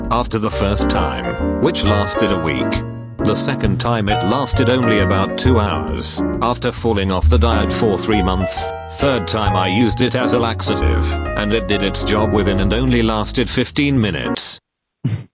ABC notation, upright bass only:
X:1
M:4/4
L:1/8
Q:"Swing" 1/4=134
K:Ebm
V:1 name="Upright bass" clef=bass
A,,, z =C,,2 =D,,2 E,,2 | G,, z A,,2 B,,2 D,2 | =B,,2 ^A,,2 _A,,2 ^F,, z | F,,2 E,,2 B,,,2 F,,2 |
E,,2 B,,,2 =C,, z =E,,2 | F,,2 A,,2 B,,2 ^F,,2 | E,,2 A,,,2 G,,,2 F,,,2 | B,,,2 A,,,2 E,,2 C,,2 |]